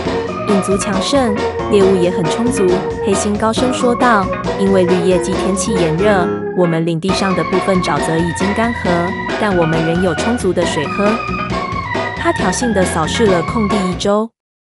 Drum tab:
CC |x---------------|----------------|----------------|----------------|
RD |----------------|----------------|----------------|----------------|
HH |-xx-x-x-x-x-x-x-|x-x-x-x-x-x-x-x-|x-x-x-x-x-xxx-x-|xxx-x-x---------|
SD |o---o---o-o-o---|o---o---o---o---|o---o---o-o-o---|o---o-----------|
BD |o-----o-o-o---o-|o-----o-o-o---o-|o-----o-o-o---o-|o-----o---------|

CC |x---------------|----------------|----------------|----------------|
RD |-xx-x-x-x-xxx-x-|xxx-x-x-x-xxx-x-|x-x-x-x-x-xxx-x-|xxx-x-x-x-x-x-x-|
HH |----------------|----------------|----------------|----------------|
SD |o---o---o---o---|o---o---o-o-o---|o---o---o-o-o---|o---o---o---o---|
BD |o-----o-o-o---o-|o-----o-o-o---o-|o-----o-o-o---o-|o-----o-o-o---o-|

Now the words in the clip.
影族强盛，猎物也很充足。黑心高声说道：“因为绿叶季天气炎热，我们领地上的部分沼泽已经干涸，但我们仍有充足的水喝。”他挑衅地扫视了空地一周。